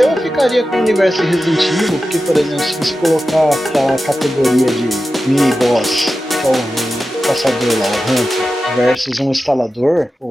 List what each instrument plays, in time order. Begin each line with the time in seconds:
Already playing: ambient pad D#4 F#4 A#4 F#5
0.03 closed hi-hat
0.17 cross-stick
0.40 closed hi-hat
0.49 closed hi-hat
0.72 horn section F#3 A#3 D#4 F#4, kalimba F#4
0.86 closed hi-hat
0.96 closed hi-hat, reverse cymbal
1.19 horn section F#3 A#3 D#4 F#4, cross-stick
1.33 closed hi-hat
1.42 closed hi-hat
1.56 horn section F#3 A#3 D#4 F#4, kalimba F#4
1.79 cross-stick, closed hi-hat
1.89 kick, snare, closed hi-hat, riser, shaker
2.03 cross-stick
2.12 open hi-hat, shaker
2.26 closed hi-hat, shaker
2.35 kick, snare, closed hi-hat, shaker
2.58 horn section F#3 A#3 D#4 F#4, open hi-hat, shaker
2.72 closed hi-hat, shaker
2.82 kick, snare, closed hi-hat, shaker
3.05 cross-stick, open hi-hat, shaker
3.19 closed hi-hat, shaker
3.28 kick, snare, closed hi-hat, shaker
3.42 kalimba A#4
3.51 horn section F#3 A#3 D#4 F#4, open hi-hat, shaker
3.65 cross-stick, closed hi-hat, shaker
3.75 kick, snare, closed hi-hat, shaker
3.89 cross-stick
3.98 open hi-hat, shaker
4.12 closed hi-hat, shaker
4.21 kick, snare, closed hi-hat, shaker
4.45 horn section F#3 A#3 D#4 F#4, kalimba F#4, open hi-hat, shaker
4.58 closed hi-hat, shaker
4.68 kalimba D#4, kick, snare, closed hi-hat, shaker
4.82 kalimba D#4
4.91 kalimba D#4, open hi-hat, shaker
5.05 closed hi-hat, shaker
5.14 kick, snare, closed hi-hat, shaker
5.38 horn section F#3 A#3 D#4 F#4, open hi-hat, shaker
5.52 cross-stick, closed hi-hat, shaker
5.61 kick, snare, closed hi-hat, shaker
5.84 snare, open hi-hat, shaker
5.98 closed hi-hat, shaker
6.07 kick, snare, closed hi-hat, shaker
6.31 horn section F#3 A#3 D#4 F#4, snare, open hi-hat, shaker
6.45 closed hi-hat, shaker
6.54 kick, snare, closed hi-hat, shaker
6.77 snare, open hi-hat, shaker
6.91 closed hi-hat, shaker
7.00 kick, snare, closed hi-hat, shaker
7.14 kalimba A#4
7.24 horn section F#3 A#3 D#4 F#4, snare, open hi-hat, shaker
7.38 closed hi-hat, shaker
7.47 horn section F#3 A#3 D#4 F#4, kick, snare, closed hi-hat, shaker
7.61 snare
7.70 snare, open hi-hat, shaker
7.84 snare, closed hi-hat, shaker
7.93 horn section F#3 A#3 D#4 F#4, kick, snare, closed hi-hat, shaker
8.07 snare
8.17 kalimba F#4, snare, open hi-hat, shaker
8.31 snare, closed hi-hat, shaker
8.40 horn section F#3 A#3 D#4 F#4, swell
8.63 horn section F#3 A#3 D#4 F#4
8.86 horn section F#3 A#3 D#4 F#4